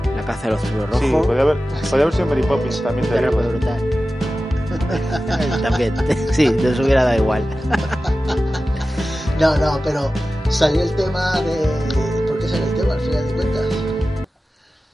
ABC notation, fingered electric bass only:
X:1
M:4/4
L:1/16
Q:"Swing 16ths" 1/4=101
K:Am
V:1 name="Fingered electric bass" clef=bass
G,,,3 A,,,3 B,,,2 A,,,2 G,,,4 A,,,2- | A,,,3 A,,,3 B,,,2 A,,,2 G,,,4 G,,,2 | A,,,3 B,,,3 A,,,2 G,,,2 A,,,4 B,,,2 | C,,3 D,,3 C,,2 B,,,2 C,,4 G,,,2- |
G,,,3 A,,,3 B,,,2 A,,,2 G,,,4 A,,,2- | A,,,3 A,,,3 B,,,2 A,,,2 G,,,4 G,,,2 |]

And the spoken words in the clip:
la caza de los trubos rojos. Sí, podría haber, ha podría haber sido Mary Poppins, también un te digo. brutal. también, sí, nos hubiera dado igual. No, no, pero salió el tema de... ¿Por qué salió el tema al final de cuentas?